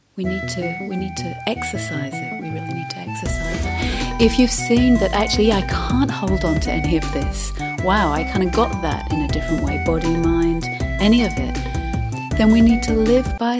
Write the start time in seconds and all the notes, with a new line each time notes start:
0.24 E2 E5
0.43 B2
0.61 E3 F#5
0.80 G3
0.90 G5
0.99 E2
1.18 B2
1.55 E2 F#5
1.75 A2 E5
1.94 C3
2.12 E3 F#5
2.32 A3
2.41 G5
2.50 A2
2.69 C3
3.07 A2 A5
3.26 E1 B2 E5, kick, closed hi-hat, crash
3.44 E3, open hi-hat
3.54 E2, kick
3.63 G3 F#5, closed hi-hat
3.82 E1 B3, kick, closed hi-hat
3.92 G5
4.01 B2 B5, snare, closed hi-hat
4.11 cross-stick
4.20 E1 E3, kick, closed hi-hat
4.39 closed hi-hat
4.58 B2 F#5, closed hi-hat
4.76 A1 C3 E5, kick, closed hi-hat
4.95 E3 C6, open hi-hat
5.14 A3 F#5, closed hi-hat
5.21 closed hi-hat
5.27 closed hi-hat
5.33 A1 B3, kick, closed hi-hat
5.43 G5
5.52 C3, snare, closed hi-hat
5.62 cross-stick
5.71 A1 E3, kick, closed hi-hat
5.90 A2, kick, closed hi-hat
6.08 C3 A5, closed hi-hat
6.27 G1 D3 E5, kick, closed hi-hat
6.46 D2 G3, open hi-hat
6.56 G1, kick
6.65 B3 F#5, closed hi-hat
6.75 B1
6.84 G1 D4, kick, closed hi-hat
6.94 G5
7.03 D3 D6, snare, closed hi-hat
7.13 B1, cross-stick
7.22 G1 G3, kick, closed hi-hat
7.41 closed hi-hat
7.59 D3 F#5, closed hi-hat
7.78 C2 E3 E5, kick, closed hi-hat
7.97 G3 E6, open hi-hat
8.16 C4 F#5, closed hi-hat
8.35 C2 E4, kick, closed hi-hat
8.45 G5
8.54 E3 C6, snare, closed hi-hat
8.64 cross-stick
8.73 C2 G3 B5, kick, closed hi-hat
8.91 C2 A5, kick, closed hi-hat
9.10 C2 E3 G5 A5, kick, closed hi-hat
9.29 E1 B2 E5, kick, closed hi-hat
9.48 E3, open hi-hat
9.58 E2, kick
9.67 G3 F#5, closed hi-hat
9.86 E1 B3, kick, closed hi-hat
9.96 G5
10.05 B2 B5, snare, closed hi-hat
10.15 cross-stick
10.24 E1 E3, kick, closed hi-hat
10.42 closed hi-hat
10.61 B2 F#5, closed hi-hat
10.80 A1 C3 E5, kick, closed hi-hat
10.99 E3 C6, open hi-hat
11.18 A3 F#5, closed hi-hat
11.24 closed hi-hat
11.31 closed hi-hat
11.37 A1 B3, kick, closed hi-hat
11.47 G5
11.56 C3, snare, closed hi-hat
11.66 cross-stick
11.74 A1 E3, kick, closed hi-hat
11.93 A2, kick, closed hi-hat
12.12 C3 A5, closed hi-hat
12.31 G1 D3 E5, kick, closed hi-hat
12.50 D2 G3, open hi-hat
12.60 G1, kick
12.69 B3 F#5, closed hi-hat
12.79 B1
12.88 G1 D4, kick, closed hi-hat
12.98 G5
13.07 D3 D6, snare, closed hi-hat
13.17 B1, cross-stick
13.26 G1 G3, kick, closed hi-hat